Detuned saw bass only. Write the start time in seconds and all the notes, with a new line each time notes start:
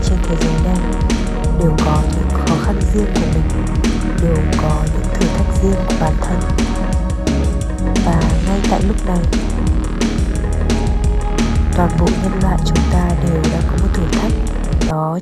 0.07 D#1
1.78 C#2
2.81 D#1
4.18 D#1
5.55 D#1
8.30 D#1
9.67 D#1
11.04 D#1
12.75 C#2
13.78 D#1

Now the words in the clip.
trên thế giới này, Đều có những khó khăn riêng của mình đều có những thử thách riêng của bản thân. Và ngay tại lúc này, toàn bộ nhân loại chúng ta đều đang có một thử thách, đó